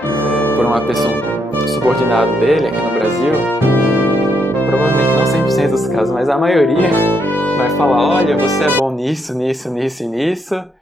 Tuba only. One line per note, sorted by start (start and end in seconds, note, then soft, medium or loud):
0.02 0.88 D2 loud
0.92 1.20 D2 medium
1.22 1.36 A#1 medium
1.52 1.79 D2 medium
1.82 2.67 A#1 medium
2.71 2.84 A#1 medium
3.01 3.14 F1 medium
3.31 3.44 A#1 medium
3.60 4.54 G1 loud
4.53 6.32 C2 loud
6.76 6.90 C2 loud
6.91 7.18 A1 loud
7.20 8.80 G1 medium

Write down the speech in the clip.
por uma pessoa um subordinado dele aqui no Brasil, provavelmente não 100% dos casos, mas a maioria vai falar: olha, você é bom nisso, nisso, nisso e nisso,